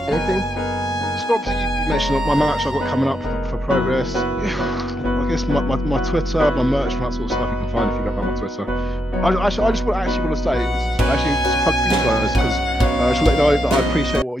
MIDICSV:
0, 0, Header, 1, 6, 480
1, 0, Start_track
1, 0, Tempo, 900901
1, 59, Time_signature, 4, 2, 24, 8
1, 3900, Tempo, 918836
1, 5820, Tempo, 903614
1, 7533, End_track
2, 0, Start_track
2, 0, Title_t, "Violin"
2, 0, Program_c, 0, 40
2, 0, Note_on_c, 0, 77, 83
2, 64, Note_on_c, 0, 80, 80
2, 72, Note_off_c, 0, 77, 0
2, 297, Note_off_c, 0, 80, 0
2, 300, Note_on_c, 0, 80, 84
2, 758, Note_off_c, 0, 80, 0
2, 782, Note_on_c, 0, 80, 81
2, 1022, Note_on_c, 0, 82, 85
2, 1030, Note_off_c, 0, 80, 0
2, 1734, Note_off_c, 0, 82, 0
2, 5594, Note_on_c, 0, 78, 71
2, 5810, Note_off_c, 0, 78, 0
2, 5833, Note_on_c, 0, 80, 110
2, 6556, Note_on_c, 0, 78, 92
2, 6564, Note_off_c, 0, 80, 0
2, 6799, Note_on_c, 0, 77, 100
2, 6807, Note_off_c, 0, 78, 0
2, 7272, Note_on_c, 0, 75, 94
2, 7280, Note_off_c, 0, 77, 0
2, 7533, Note_off_c, 0, 75, 0
2, 7533, End_track
3, 0, Start_track
3, 0, Title_t, "Grand piano"
3, 0, Program_c, 1, 0
3, 0, Control_c, 1, 64, 127
3, 0, Note_on_c, 1, 61, 56
3, 0, Note_on_c, 1, 65, 52
3, 0, Note_on_c, 1, 66, 55
3, 0, Note_on_c, 1, 68, 64
3, 0, Note_on_c, 1, 70, 80
3, 0, Note_on_c, 1, 73, 65
3, 58, Note_on_c, 1, 54, 50
3, 58, Note_on_c, 1, 63, 69
3, 59, Note_on_c, 1, 59, 75
3, 60, Note_off_c, 1, 68, 0
3, 60, Note_on_c, 1, 68, 66
3, 62, Note_off_c, 1, 70, 0
3, 62, Note_on_c, 1, 70, 84
3, 66, Control_c, 1, 64, 0
3, 67, Note_off_c, 1, 61, 0
3, 67, Note_off_c, 1, 65, 0
3, 68, Note_off_c, 1, 66, 0
3, 70, Note_off_c, 1, 73, 0
3, 168, Control_c, 1, 64, 127
3, 286, Note_off_c, 1, 59, 0
3, 286, Note_off_c, 1, 63, 0
3, 287, Note_off_c, 1, 68, 0
3, 288, Note_off_c, 1, 70, 0
3, 298, Note_on_c, 1, 59, 77
3, 299, Note_on_c, 1, 63, 69
3, 302, Note_on_c, 1, 68, 74
3, 305, Note_on_c, 1, 70, 87
3, 526, Note_off_c, 1, 59, 0
3, 527, Note_off_c, 1, 63, 0
3, 528, Note_off_c, 1, 68, 0
3, 530, Note_off_c, 1, 70, 0
3, 535, Note_on_c, 1, 59, 59
3, 537, Note_on_c, 1, 63, 52
3, 539, Note_on_c, 1, 68, 53
3, 542, Note_on_c, 1, 70, 62
3, 757, Note_off_c, 1, 54, 0
3, 765, Note_off_c, 1, 59, 0
3, 766, Note_off_c, 1, 63, 0
3, 767, Note_off_c, 1, 68, 0
3, 768, Note_off_c, 1, 70, 0
3, 778, Note_on_c, 1, 59, 63
3, 779, Note_on_c, 1, 63, 54
3, 781, Note_on_c, 1, 68, 55
3, 782, Note_on_c, 1, 71, 70
3, 1005, Note_off_c, 1, 59, 0
3, 1006, Note_off_c, 1, 63, 0
3, 1007, Note_off_c, 1, 68, 0
3, 1007, Note_off_c, 1, 71, 0
3, 1017, Note_on_c, 1, 59, 62
3, 1020, Note_on_c, 1, 63, 56
3, 1022, Note_on_c, 1, 68, 54
3, 1023, Note_on_c, 1, 73, 66
3, 1243, Note_off_c, 1, 59, 0
3, 1245, Note_off_c, 1, 63, 0
3, 1246, Note_off_c, 1, 68, 0
3, 1246, Note_off_c, 1, 73, 0
3, 1254, Note_on_c, 1, 59, 60
3, 1255, Note_on_c, 1, 63, 52
3, 1257, Note_on_c, 1, 68, 54
3, 1259, Note_on_c, 1, 70, 67
3, 1481, Note_off_c, 1, 59, 0
3, 1481, Note_off_c, 1, 63, 0
3, 1482, Note_off_c, 1, 68, 0
3, 1484, Note_off_c, 1, 70, 0
3, 1492, Note_on_c, 1, 59, 78
3, 1493, Note_on_c, 1, 63, 73
3, 1495, Note_on_c, 1, 68, 68
3, 1498, Note_on_c, 1, 71, 88
3, 1719, Note_off_c, 1, 59, 0
3, 1720, Note_off_c, 1, 63, 0
3, 1721, Note_off_c, 1, 68, 0
3, 1722, Note_off_c, 1, 71, 0
3, 1727, Note_on_c, 1, 59, 71
3, 1728, Note_on_c, 1, 63, 66
3, 1731, Note_on_c, 1, 68, 63
3, 1733, Note_on_c, 1, 70, 83
3, 1957, Note_off_c, 1, 59, 0
3, 1958, Note_off_c, 1, 63, 0
3, 1959, Note_off_c, 1, 68, 0
3, 1960, Note_off_c, 1, 70, 0
3, 1968, Note_on_c, 1, 59, 90
3, 1972, Note_on_c, 1, 54, 63
3, 1973, Note_on_c, 1, 64, 86
3, 1973, Note_on_c, 1, 66, 80
3, 1974, Note_on_c, 1, 71, 106
3, 1978, Control_c, 1, 64, 0
3, 2071, Control_c, 1, 64, 127
3, 2198, Note_off_c, 1, 59, 0
3, 2200, Note_off_c, 1, 64, 0
3, 2200, Note_off_c, 1, 66, 0
3, 2201, Note_off_c, 1, 71, 0
3, 2208, Note_on_c, 1, 59, 98
3, 2209, Note_on_c, 1, 64, 89
3, 2212, Note_on_c, 1, 66, 92
3, 2213, Note_on_c, 1, 71, 110
3, 2436, Note_off_c, 1, 59, 0
3, 2436, Note_off_c, 1, 64, 0
3, 2439, Note_off_c, 1, 66, 0
3, 2440, Note_off_c, 1, 71, 0
3, 2444, Note_on_c, 1, 59, 72
3, 2444, Note_on_c, 1, 64, 66
3, 2447, Note_on_c, 1, 66, 64
3, 2448, Note_on_c, 1, 71, 83
3, 2671, Note_off_c, 1, 54, 0
3, 2676, Note_off_c, 1, 59, 0
3, 2676, Note_off_c, 1, 64, 0
3, 2678, Note_off_c, 1, 66, 0
3, 2678, Note_off_c, 1, 71, 0
3, 2685, Note_on_c, 1, 59, 78
3, 2688, Note_on_c, 1, 64, 71
3, 2690, Note_on_c, 1, 66, 70
3, 2692, Note_on_c, 1, 71, 87
3, 2917, Note_off_c, 1, 59, 0
3, 2919, Note_off_c, 1, 64, 0
3, 2920, Note_off_c, 1, 66, 0
3, 2921, Note_off_c, 1, 71, 0
3, 2927, Note_on_c, 1, 59, 73
3, 2928, Note_on_c, 1, 64, 64
3, 2932, Note_on_c, 1, 66, 64
3, 2932, Note_on_c, 1, 71, 84
3, 3159, Note_off_c, 1, 59, 0
3, 3160, Note_off_c, 1, 64, 0
3, 3162, Note_off_c, 1, 66, 0
3, 3162, Note_off_c, 1, 71, 0
3, 3171, Note_on_c, 1, 59, 76
3, 3171, Note_on_c, 1, 64, 67
3, 3173, Note_on_c, 1, 66, 68
3, 3175, Note_on_c, 1, 71, 80
3, 3399, Note_off_c, 1, 59, 0
3, 3401, Note_off_c, 1, 64, 0
3, 3403, Note_off_c, 1, 66, 0
3, 3404, Note_off_c, 1, 71, 0
3, 3407, Note_on_c, 1, 59, 99
3, 3409, Note_on_c, 1, 64, 89
3, 3411, Note_on_c, 1, 66, 87
3, 3413, Note_on_c, 1, 71, 101
3, 3640, Note_off_c, 1, 59, 0
3, 3640, Note_off_c, 1, 64, 0
3, 3643, Note_off_c, 1, 66, 0
3, 3644, Note_off_c, 1, 71, 0
3, 3648, Note_on_c, 1, 59, 74
3, 3648, Note_on_c, 1, 64, 71
3, 3651, Note_on_c, 1, 66, 69
3, 3652, Note_on_c, 1, 71, 78
3, 3881, Note_off_c, 1, 59, 0
3, 3882, Note_off_c, 1, 64, 0
3, 3883, Note_off_c, 1, 66, 0
3, 3883, Note_off_c, 1, 71, 0
3, 3889, Note_on_c, 1, 59, 92
3, 3891, Note_on_c, 1, 63, 82
3, 3893, Note_on_c, 1, 54, 64
3, 3894, Note_on_c, 1, 66, 84
3, 3896, Note_on_c, 1, 71, 105
3, 3905, Control_c, 1, 64, 0
3, 4002, Control_c, 1, 64, 127
3, 4118, Note_off_c, 1, 59, 0
3, 4119, Note_off_c, 1, 63, 0
3, 4121, Note_off_c, 1, 66, 0
3, 4121, Note_off_c, 1, 71, 0
3, 4130, Note_on_c, 1, 59, 92
3, 4131, Note_on_c, 1, 63, 82
3, 4134, Note_on_c, 1, 66, 92
3, 4135, Note_on_c, 1, 70, 102
3, 4358, Note_off_c, 1, 59, 0
3, 4358, Note_off_c, 1, 63, 0
3, 4360, Note_off_c, 1, 66, 0
3, 4360, Note_off_c, 1, 70, 0
3, 4366, Note_on_c, 1, 59, 71
3, 4369, Note_on_c, 1, 63, 64
3, 4371, Note_on_c, 1, 66, 65
3, 4372, Note_on_c, 1, 71, 78
3, 4587, Note_off_c, 1, 54, 0
3, 4596, Note_off_c, 1, 59, 0
3, 4597, Note_off_c, 1, 63, 0
3, 4598, Note_off_c, 1, 66, 0
3, 4599, Note_off_c, 1, 71, 0
3, 4605, Note_on_c, 1, 59, 70
3, 4607, Note_on_c, 1, 63, 65
3, 4609, Note_on_c, 1, 66, 66
3, 4612, Note_on_c, 1, 71, 81
3, 4834, Note_off_c, 1, 59, 0
3, 4836, Note_off_c, 1, 63, 0
3, 4837, Note_off_c, 1, 66, 0
3, 4839, Note_off_c, 1, 71, 0
3, 4842, Note_on_c, 1, 59, 69
3, 4843, Note_on_c, 1, 63, 66
3, 4845, Note_on_c, 1, 66, 59
3, 4847, Note_on_c, 1, 73, 76
3, 5075, Note_off_c, 1, 59, 0
3, 5076, Note_off_c, 1, 63, 0
3, 5077, Note_off_c, 1, 66, 0
3, 5078, Note_off_c, 1, 73, 0
3, 5085, Note_on_c, 1, 59, 65
3, 5088, Note_on_c, 1, 63, 60
3, 5091, Note_on_c, 1, 66, 62
3, 5093, Note_on_c, 1, 71, 75
3, 5320, Note_off_c, 1, 59, 0
3, 5321, Note_off_c, 1, 63, 0
3, 5323, Note_off_c, 1, 66, 0
3, 5324, Note_off_c, 1, 71, 0
3, 5331, Note_on_c, 1, 59, 86
3, 5333, Note_on_c, 1, 63, 79
3, 5336, Note_on_c, 1, 66, 73
3, 5336, Note_on_c, 1, 71, 95
3, 5564, Note_off_c, 1, 59, 0
3, 5565, Note_off_c, 1, 63, 0
3, 5567, Note_off_c, 1, 66, 0
3, 5567, Note_off_c, 1, 71, 0
3, 5576, Note_on_c, 1, 59, 65
3, 5580, Note_on_c, 1, 63, 61
3, 5580, Note_on_c, 1, 66, 60
3, 5582, Note_on_c, 1, 71, 72
3, 5806, Note_off_c, 1, 59, 0
3, 5807, Note_off_c, 1, 63, 0
3, 5808, Note_off_c, 1, 66, 0
3, 5809, Note_off_c, 1, 71, 0
3, 5818, Note_on_c, 1, 59, 89
3, 5818, Note_on_c, 1, 61, 81
3, 5820, Note_on_c, 1, 63, 79
3, 5820, Note_on_c, 1, 66, 84
3, 5821, Note_on_c, 1, 71, 99
3, 5826, Control_c, 1, 64, 0
3, 5902, Control_c, 1, 64, 127
3, 6048, Note_off_c, 1, 59, 0
3, 6048, Note_off_c, 1, 61, 0
3, 6049, Note_off_c, 1, 63, 0
3, 6049, Note_off_c, 1, 66, 0
3, 6050, Note_off_c, 1, 71, 0
3, 6057, Note_on_c, 1, 59, 73
3, 6057, Note_on_c, 1, 61, 64
3, 6060, Note_on_c, 1, 63, 66
3, 6062, Note_on_c, 1, 66, 67
3, 6063, Note_on_c, 1, 71, 81
3, 6288, Note_off_c, 1, 59, 0
3, 6288, Note_off_c, 1, 61, 0
3, 6290, Note_off_c, 1, 63, 0
3, 6291, Note_off_c, 1, 66, 0
3, 6291, Note_off_c, 1, 71, 0
3, 6299, Note_on_c, 1, 59, 68
3, 6302, Note_on_c, 1, 61, 64
3, 6302, Note_on_c, 1, 63, 66
3, 6302, Note_on_c, 1, 66, 63
3, 6305, Note_on_c, 1, 71, 75
3, 6529, Note_off_c, 1, 59, 0
3, 6530, Note_off_c, 1, 61, 0
3, 6530, Note_off_c, 1, 63, 0
3, 6531, Note_off_c, 1, 66, 0
3, 6532, Note_off_c, 1, 71, 0
3, 6540, Note_on_c, 1, 59, 73
3, 6541, Note_on_c, 1, 61, 68
3, 6541, Note_on_c, 1, 63, 68
3, 6543, Note_on_c, 1, 66, 67
3, 6544, Note_on_c, 1, 71, 82
3, 6769, Note_off_c, 1, 59, 0
3, 6769, Note_off_c, 1, 61, 0
3, 6770, Note_off_c, 1, 63, 0
3, 6771, Note_off_c, 1, 66, 0
3, 6771, Note_off_c, 1, 71, 0
3, 6778, Note_on_c, 1, 59, 92
3, 6780, Note_on_c, 1, 61, 83
3, 6782, Note_on_c, 1, 63, 80
3, 6783, Note_on_c, 1, 66, 83
3, 6784, Note_on_c, 1, 73, 97
3, 7007, Note_off_c, 1, 59, 0
3, 7008, Note_off_c, 1, 61, 0
3, 7010, Note_off_c, 1, 63, 0
3, 7010, Note_off_c, 1, 66, 0
3, 7011, Note_off_c, 1, 73, 0
3, 7020, Note_on_c, 1, 59, 72
3, 7022, Note_on_c, 1, 61, 66
3, 7024, Note_on_c, 1, 63, 66
3, 7025, Note_on_c, 1, 66, 64
3, 7026, Note_on_c, 1, 71, 75
3, 7248, Note_off_c, 1, 59, 0
3, 7248, Note_off_c, 1, 61, 0
3, 7249, Note_off_c, 1, 63, 0
3, 7250, Note_off_c, 1, 66, 0
3, 7251, Note_off_c, 1, 71, 0
3, 7257, Note_on_c, 1, 59, 73
3, 7258, Note_on_c, 1, 61, 65
3, 7258, Note_on_c, 1, 63, 65
3, 7261, Note_on_c, 1, 66, 67
3, 7262, Note_on_c, 1, 71, 77
3, 7485, Note_off_c, 1, 59, 0
3, 7485, Note_off_c, 1, 61, 0
3, 7486, Note_off_c, 1, 63, 0
3, 7487, Note_off_c, 1, 66, 0
3, 7488, Note_off_c, 1, 71, 0
3, 7500, Note_on_c, 1, 59, 69
3, 7501, Note_on_c, 1, 61, 66
3, 7501, Note_on_c, 1, 63, 66
3, 7503, Note_on_c, 1, 66, 70
3, 7504, Note_on_c, 1, 73, 78
3, 7533, Note_off_c, 1, 59, 0
3, 7533, Note_off_c, 1, 61, 0
3, 7533, Note_off_c, 1, 63, 0
3, 7533, Note_off_c, 1, 66, 0
3, 7533, Note_off_c, 1, 73, 0
3, 7533, End_track
4, 0, Start_track
4, 0, Title_t, "Nylon-string guitar"
4, 0, Program_c, 2, 24
4, 0, Note_on_c, 2, 54, 53
4, 0, Note_on_c, 2, 65, 48
4, 107, Note_off_c, 2, 54, 0
4, 108, Note_off_c, 2, 65, 0
4, 538, Note_on_c, 2, 59, 50
4, 542, Note_on_c, 2, 63, 50
4, 545, Note_on_c, 2, 70, 53
4, 777, Note_off_c, 2, 59, 0
4, 779, Note_on_c, 2, 59, 50
4, 1016, Note_on_c, 2, 56, 52
4, 1486, Note_off_c, 2, 63, 0
4, 1492, Note_on_c, 2, 63, 53
4, 1968, Note_on_c, 2, 42, 68
4, 2019, Note_off_c, 2, 56, 0
4, 2019, Note_off_c, 2, 63, 0
4, 2022, Note_off_c, 2, 70, 0
4, 2449, Note_off_c, 2, 59, 0
4, 2451, Note_on_c, 2, 59, 53
4, 2454, Note_on_c, 2, 64, 52
4, 2457, Note_on_c, 2, 66, 57
4, 2689, Note_off_c, 2, 59, 0
4, 2692, Note_on_c, 2, 59, 53
4, 2929, Note_on_c, 2, 54, 59
4, 3407, Note_off_c, 2, 64, 0
4, 3414, Note_on_c, 2, 64, 53
4, 3897, Note_off_c, 2, 42, 0
4, 3944, Note_off_c, 2, 64, 0
4, 4205, Note_off_c, 2, 54, 0
4, 4206, Note_off_c, 2, 59, 0
4, 4209, Note_off_c, 2, 66, 0
4, 4369, Note_on_c, 2, 59, 48
4, 4373, Note_on_c, 2, 63, 47
4, 4376, Note_on_c, 2, 66, 56
4, 4605, Note_off_c, 2, 59, 0
4, 4607, Note_on_c, 2, 59, 47
4, 4848, Note_on_c, 2, 54, 56
4, 5333, Note_off_c, 2, 63, 0
4, 5335, Note_on_c, 2, 63, 48
4, 6056, Note_off_c, 2, 59, 0
4, 6058, Note_on_c, 2, 59, 57
4, 6059, Note_off_c, 2, 63, 0
4, 6061, Note_on_c, 2, 61, 59
4, 6063, Note_off_c, 2, 66, 0
4, 6065, Note_on_c, 2, 66, 62
4, 6296, Note_off_c, 2, 59, 0
4, 6302, Note_on_c, 2, 59, 57
4, 6691, Note_off_c, 2, 54, 0
4, 7253, Note_off_c, 2, 66, 0
4, 7259, Note_on_c, 2, 66, 67
4, 7494, Note_off_c, 2, 59, 0
4, 7500, Note_on_c, 2, 59, 60
4, 7533, Note_off_c, 2, 59, 0
4, 7533, Note_off_c, 2, 61, 0
4, 7533, Note_off_c, 2, 66, 0
4, 7533, End_track
5, 0, Start_track
5, 0, Title_t, "Analog synth bass"
5, 0, Program_c, 3, 38
5, 57, Note_on_c, 3, 30, 89
5, 637, Note_off_c, 3, 30, 0
5, 777, Note_on_c, 3, 29, 75
5, 1233, Note_off_c, 3, 29, 0
5, 1252, Note_on_c, 3, 30, 78
5, 1709, Note_off_c, 3, 30, 0
5, 1726, Note_on_c, 3, 29, 85
5, 1952, Note_off_c, 3, 29, 0
5, 1968, Note_on_c, 3, 30, 99
5, 2308, Note_off_c, 3, 30, 0
5, 2326, Note_on_c, 3, 30, 80
5, 2668, Note_off_c, 3, 30, 0
5, 2686, Note_on_c, 3, 30, 79
5, 3653, Note_on_c, 3, 28, 82
5, 3661, Note_off_c, 3, 30, 0
5, 3879, Note_off_c, 3, 28, 0
5, 3893, Note_on_c, 3, 30, 94
5, 4468, Note_off_c, 3, 30, 0
5, 4608, Note_on_c, 3, 29, 73
5, 5069, Note_off_c, 3, 29, 0
5, 5089, Note_on_c, 3, 30, 90
5, 5556, Note_off_c, 3, 30, 0
5, 5576, Note_on_c, 3, 34, 86
5, 5801, Note_off_c, 3, 34, 0
5, 5817, Note_on_c, 3, 35, 106
5, 6159, Note_off_c, 3, 35, 0
5, 6177, Note_on_c, 3, 35, 97
5, 6519, Note_off_c, 3, 35, 0
5, 6539, Note_on_c, 3, 35, 87
5, 6999, Note_off_c, 3, 35, 0
5, 7020, Note_on_c, 3, 35, 93
5, 7477, Note_off_c, 3, 35, 0
5, 7495, Note_on_c, 3, 34, 82
5, 7533, Note_off_c, 3, 34, 0
5, 7533, End_track
6, 0, Start_track
6, 0, Title_t, "Drums"
6, 5817, Note_on_c, 9, 36, 100
6, 5817, Note_on_c, 9, 49, 88
6, 5870, Note_off_c, 9, 36, 0
6, 5870, Note_off_c, 9, 49, 0
6, 6059, Note_on_c, 9, 51, 63
6, 6112, Note_off_c, 9, 51, 0
6, 6301, Note_on_c, 9, 51, 74
6, 6308, Note_on_c, 9, 38, 102
6, 6354, Note_off_c, 9, 51, 0
6, 6361, Note_off_c, 9, 38, 0
6, 6539, Note_on_c, 9, 36, 88
6, 6540, Note_on_c, 9, 51, 63
6, 6592, Note_off_c, 9, 36, 0
6, 6593, Note_off_c, 9, 51, 0
6, 6780, Note_on_c, 9, 51, 75
6, 6781, Note_on_c, 9, 36, 100
6, 6833, Note_off_c, 9, 51, 0
6, 6834, Note_off_c, 9, 36, 0
6, 7020, Note_on_c, 9, 51, 60
6, 7021, Note_on_c, 9, 36, 90
6, 7073, Note_off_c, 9, 51, 0
6, 7074, Note_off_c, 9, 36, 0
6, 7260, Note_on_c, 9, 51, 79
6, 7263, Note_on_c, 9, 38, 111
6, 7313, Note_off_c, 9, 51, 0
6, 7316, Note_off_c, 9, 38, 0
6, 7494, Note_on_c, 9, 51, 58
6, 7533, Note_off_c, 9, 51, 0
6, 7533, End_track
0, 0, End_of_file